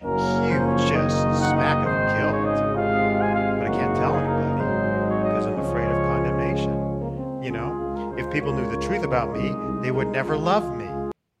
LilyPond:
<<
  \new Staff \with { instrumentName = "Trumpet" } { \time 6/8 \key des \major \tempo 4. = 66 bes'8. c''16 des''8 ees''8. ges''16 ees''8 | c''8. des''16 ees''8 f''8. aes''16 f''8 | ges'8. aes'16 bes'8 c''8. des''16 ees''8 | des''4. r4. |
aes'8. bes'16 c''8 des''8. f''16 des''8 | ees''4 bes'8 aes'4. | }
  \new Staff \with { instrumentName = "Flugelhorn" } { \time 6/8 \key des \major des'4. ees'4. | ees'4. f'4. | ees'4. ees'4. | des'2~ des'8 r8 |
f'8 f'8 f'8 f'8 f'8 f'8 | ees'8 ees'8 ees'8 f'8 f'8 f'8 | }
  \new Staff \with { instrumentName = "French horn" } { \time 6/8 \key des \major bes4. bes4. | aes4. aes4. | bes4. aes4. | aes4. aes8. bes16 c'8 |
f'4. bes'4. | aes'4. f'4. | }
  \new Staff \with { instrumentName = "Trombone" } { \clef bass \time 6/8 \key des \major ges8. f8. ees4. | ees8. des8. c4. | des4. ges4. | f2~ f8 r8 |
aes8 aes8 aes8 aes8 aes8 aes8 | aes8 aes8 aes8 aes8 aes8 aes8 | }
  \new Staff \with { instrumentName = "Tuba" } { \clef bass \time 6/8 \key des \major ges,,2. | aes,,2. | ges,,4. aes,,4. | des,2~ des,8 r8 |
des,8 des,8 des,8 des,8 des,8 des,8 | c,8 c,8 c,8 des,8 des,8 des,8 | }
>>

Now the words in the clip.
huge, just smack of guilt. But I can't tell anybody because I'm afraid of condemnation. You know, if people knew the truth about me, they would never love me.